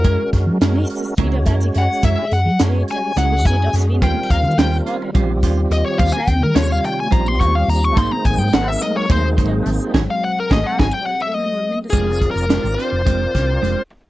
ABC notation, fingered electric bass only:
X:1
M:7/8
L:1/16
Q:1/4=106
K:G#m
V:1 name="Fingered electric bass" clef=bass
F,, z F,, F, F,,2 z2 C,,2 F,,2 F,, z | F,, z F,, F, F,,2 z2 C,,2 F,,2 F,,2 | D,, z D,, D, D,,2 z2 A,,,2 D,,2 D,, z | D,, z D,, D, D,,2 z2 A,,,2 D,,2 D,,2 |
G,,, z G,,, G,, G,,,2 z2 D,,2 G,,,2 G,,, z | G,,, z3 G,,, z G,,, z6 z | [K:Fdor] F,,,3 F,,,2 A,,, z F,,,3 C,,2 F,,, z |]